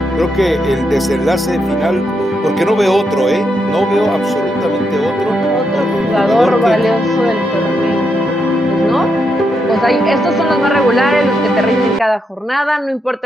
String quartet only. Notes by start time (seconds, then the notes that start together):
Already playing: G3 E4 B4
1.58 G3 D4 B4
3.56 E4
5.55 C5
9.50 D4 B4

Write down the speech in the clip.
Creo que el desenlace final, porque no veo otro, ¿eh? No veo absolutamente otro. Otro eh, jugador, valioso del torneo. Pues no. O sea, estos son los más regulares, los que te rinden cada jornada, no importa